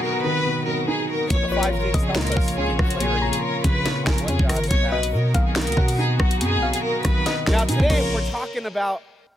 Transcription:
Already playing: B2 D#3 F#3 B3 D#4 F#4
0.03 A#4
0.24 D#3 B4
0.45 B2
0.66 F#3 A#4
0.88 D#4 G#4
1.09 A#4
1.30 A#1 A#2 F4 C#5, kick, closed hi-hat
1.51 F3 B4 C#5
1.63 closed hi-hat
1.73 G#1 A#4
1.94 A#1 C#3 D#5, kick, closed hi-hat
2.05 G#4
2.15 C#2 A#2 A#4, finger snap, snare, closed hi-hat
2.21 closed hi-hat
2.27 closed hi-hat
2.32 closed hi-hat
2.37 A#1 F3 F5, kick
2.48 closed hi-hat
2.58 C#2 C#4 G#4
2.69 A#1
2.79 A#1 F#4, kick, cross-stick
2.90 closed hi-hat
3.00 A#2 G#4, closed hi-hat
3.22 F3 A#5
3.33 G#4, closed hi-hat
3.43 A#4
3.64 A#1 C#3 B4, kick, closed hi-hat
3.86 A#2, snare, closed hi-hat
4.06 A#1 F3 A#4 G#5, finger snap, kick, snare
4.18 closed hi-hat
4.28 F2 C#4 G#4, closed hi-hat
4.39 A#1, kick
4.49 G#1 A#4, cross-stick, closed hi-hat, open hi-hat
4.57 closed hi-hat
4.64 closed hi-hat
4.71 B1 B2 B3 D#4 F#4 C#5, kick, closed hi-hat
4.92 F#3 B4 D#5
5.03 closed hi-hat
5.13 B2 A#4
5.34 B1 D#3 F5, kick, closed hi-hat
5.46 G#4
5.55 B2 A#4, finger snap, snare, closed hi-hat
5.61 closed hi-hat
5.67 C#2, closed hi-hat
5.72 closed hi-hat
5.77 B2 F#3 F#5, kick
5.88 closed hi-hat
5.98 D#4 G#4
6.20 B1 F#4, kick, cross-stick
6.31 closed hi-hat
6.41 F#2 B2 G#4, closed hi-hat
6.57 B1
6.62 F#3 F5
6.73 G#4, closed hi-hat
6.83 A#4
7.05 B1 D#3 B4, kick, cross-stick, closed hi-hat
7.26 B2 D#5, snare, closed hi-hat
7.46 B1 F#3 A#4, finger snap, kick, snare
7.59 closed hi-hat
7.69 B2 D#4 G#4, closed hi-hat
7.80 D#2, kick
7.90 A#1 C#3 F3 A#3 C#4 F4 A#4 C#5, kick, crash

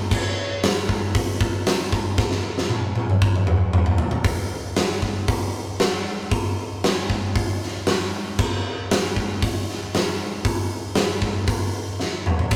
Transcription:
0.11 kick, crash
0.63 snare, open hi-hat
0.89 kick
1.15 kick, open hi-hat
1.41 kick
1.67 snare, open hi-hat
1.92 kick
2.18 kick, snare
2.31 snare
2.58 snare
2.69 high tom
2.96 high tom
3.10 mid tom
3.22 kick
3.36 mid tom
3.47 mid tom
3.73 mid tom
3.86 floor tom
3.98 floor tom
4.11 floor tom
4.24 kick, open hi-hat
4.76 snare, open hi-hat
5.02 kick
5.28 kick, open hi-hat
5.80 snare, open hi-hat
6.31 kick, open hi-hat
6.84 snare, open hi-hat
7.10 kick
7.36 kick, open hi-hat
7.63 snare
7.87 snare, open hi-hat
8.39 kick, crash
8.91 snare, open hi-hat
9.16 kick
9.42 kick, open hi-hat
9.69 snare
9.94 snare, open hi-hat
10.45 kick, open hi-hat
10.95 snare, open hi-hat
11.22 kick
11.47 kick, open hi-hat
12.00 snare
12.26 mid tom
12.39 floor tom
12.51 kick, crash, splash

